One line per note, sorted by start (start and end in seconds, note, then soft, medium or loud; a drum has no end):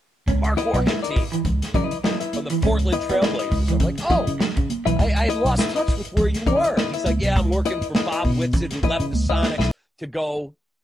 0.27 0.53 C#2 loud
0.27 0.39 C#4 medium
0.27 kick loud
0.27 closed hi-hat medium
0.27 muted conga soft
0.44 closed hi-hat soft
0.57 0.78 E4 medium
0.57 0.78 B4 medium
0.57 0.78 D#5 medium
0.57 muted clean electric guitar stroke soft
0.57 closed hi-hat medium
0.57 muted conga soft
0.73 0.85 B1 medium
0.73 0.82 B3 medium
0.73 closed hi-hat medium
0.86 0.98 G#3 medium
0.86 1.03 E4 medium
0.86 1.02 B4 medium
0.86 1.02 E5 medium
0.86 snare loud
0.86 high conga medium
1.03 1.23 E4 medium
1.03 1.22 B4 medium
1.03 1.22 D#5 medium
1.03 closed hi-hat medium
1.16 muted clean electric guitar stroke soft
1.16 kick medium
1.16 open hi-hat medium
1.32 1.41 E3 medium
1.32 closed hi-hat medium
1.45 1.59 C#2 medium
1.45 kick medium
1.45 closed hi-hat medium
1.45 muted conga soft
1.45 low conga medium
1.62 snare soft
1.62 closed hi-hat medium
1.74 1.89 C#3 medium
1.74 1.86 F#3 medium
1.74 1.96 E4 medium
1.74 1.97 B4 medium
1.74 1.97 D#5 medium
1.74 kick medium
1.74 closed hi-hat medium
1.74 muted conga medium
1.74 low conga medium
1.91 closed hi-hat soft
2.04 2.15 F#3 medium
2.04 2.20 E4 medium
2.04 2.19 B4 medium
2.04 2.20 D#5 medium
2.04 snare loud
2.04 high conga medium
2.20 2.39 E4 medium
2.20 2.39 B4 medium
2.20 2.39 E5 medium
2.20 muted clean electric guitar stroke soft
2.20 closed hi-hat medium
2.33 closed hi-hat medium
2.33 high conga medium
2.50 2.59 E3 medium
2.50 closed hi-hat medium
2.62 2.89 C#2 loud
2.62 2.74 C#4 medium
2.62 kick loud
2.62 closed hi-hat medium
2.62 muted conga soft
2.79 closed hi-hat soft
2.92 3.13 E4 medium
2.92 3.14 B4 medium
2.92 3.14 D#5 medium
2.92 muted clean electric guitar stroke soft
2.92 closed hi-hat medium
2.92 muted conga medium
3.09 3.18 B3 medium
3.09 muted fingered electric bass stroke medium
3.09 closed hi-hat soft
3.22 3.33 G#3 medium
3.22 3.39 E4 medium
3.22 3.38 B4 medium
3.22 3.38 D#5 medium
3.22 snare loud
3.22 high conga medium
3.39 3.58 E4 medium
3.39 3.58 B4 medium
3.39 3.57 D#5 medium
3.39 closed hi-hat medium
3.51 3.77 C#2 loud
3.51 muted clean electric guitar stroke soft
3.51 kick medium
3.51 open hi-hat medium
3.68 3.77 E3 medium
3.68 closed hi-hat medium
3.80 3.95 C#3 medium
3.80 kick medium
3.80 closed hi-hat medium
3.80 muted conga soft
3.80 low conga medium
3.98 snare soft
3.98 closed hi-hat medium
4.10 4.21 F#3 medium
4.10 4.32 E4 medium
4.10 4.32 B4 medium
4.10 4.32 D#5 medium
4.10 muted fingered electric bass stroke soft
4.10 kick medium
4.10 closed hi-hat medium
4.10 muted conga medium
4.10 low conga medium
4.27 4.39 C#3 medium
4.27 closed hi-hat medium
4.40 4.51 F#3 medium
4.40 snare loud
4.40 high conga medium
4.56 4.68 C#3 medium
4.56 muted clean electric guitar stroke soft
4.56 kick loud
4.56 closed hi-hat medium
4.70 closed hi-hat medium
4.70 high conga medium
4.85 4.98 B1 medium
4.85 4.94 E3 medium
4.85 5.05 E4 medium
4.85 5.05 B4 medium
4.85 5.04 E5 medium
4.85 closed hi-hat medium
4.99 5.25 C#2 loud
4.99 kick loud
4.99 closed hi-hat medium
4.99 muted conga soft
5.16 closed hi-hat soft
5.29 5.50 E4 medium
5.29 5.50 B4 medium
5.29 5.50 D#5 medium
5.29 closed hi-hat medium
5.29 muted conga soft
5.45 5.56 B1 medium
5.45 closed hi-hat medium
5.58 5.75 E4 medium
5.58 5.75 B4 medium
5.58 5.75 E5 medium
5.58 snare loud
5.58 high conga medium
5.75 5.94 E4 medium
5.75 5.94 B4 medium
5.75 5.94 D#5 medium
5.75 closed hi-hat medium
5.88 kick medium
5.88 open hi-hat medium
6.05 closed hi-hat medium
6.17 6.32 C#2 medium
6.17 kick medium
6.17 closed hi-hat medium
6.17 muted conga soft
6.17 low conga medium
6.34 snare soft
6.34 closed hi-hat medium
6.46 6.61 C#3 medium
6.46 6.68 E4 medium
6.46 6.69 B4 medium
6.46 6.69 D#5 medium
6.46 kick medium
6.46 closed hi-hat medium
6.46 muted conga medium
6.46 low conga medium
6.64 closed hi-hat medium
6.77 6.93 E4 medium
6.77 6.93 B4 medium
6.77 6.93 D#5 medium
6.77 snare loud
6.77 high conga medium
6.94 7.12 E4 medium
6.94 7.12 B4 medium
6.94 7.12 E5 medium
6.94 closed hi-hat soft
7.06 7.20 C#2 medium
7.06 closed hi-hat medium
7.06 high conga medium
7.23 7.36 B1 medium
7.23 closed hi-hat medium
7.36 7.61 C#2 loud
7.36 kick loud
7.36 closed hi-hat medium
7.36 muted conga soft
7.52 closed hi-hat soft
7.65 7.86 E4 medium
7.65 7.86 B4 medium
7.65 7.87 D#5 medium
7.65 closed hi-hat medium
7.65 muted conga medium
7.81 muted fingered electric bass stroke medium
7.81 closed hi-hat soft
7.95 8.11 E4 medium
7.95 8.11 B4 medium
7.95 8.11 D#5 medium
7.95 snare loud
7.95 high conga medium
8.12 8.30 E4 medium
8.12 8.30 B4 medium
8.12 8.30 D#5 medium
8.12 closed hi-hat medium
8.25 8.54 B2 medium
8.25 kick medium
8.25 open hi-hat medium
8.41 closed hi-hat soft
8.53 8.68 C#3 loud
8.53 kick medium
8.53 closed hi-hat medium
8.53 muted conga soft
8.53 low conga medium
8.71 snare soft
8.71 closed hi-hat medium
8.83 9.04 E4 medium
8.83 9.05 B4 medium
8.83 9.05 D#5 medium
8.83 muted fingered electric bass stroke soft
8.83 kick medium
8.83 closed hi-hat medium
8.83 muted conga medium
8.83 low conga medium
9.00 9.11 C#3 medium
9.00 closed hi-hat medium
9.13 9.27 C#2 loud
9.13 high conga medium
9.29 9.41 C#2 medium
9.29 9.49 E4 medium
9.29 9.48 B4 medium
9.29 9.48 D#5 medium
9.43 snare medium
9.43 high conga medium
9.58 9.71 B1 medium
9.58 9.71 E4 soft
9.58 9.71 B4 medium
9.58 9.71 E5 medium
9.58 snare medium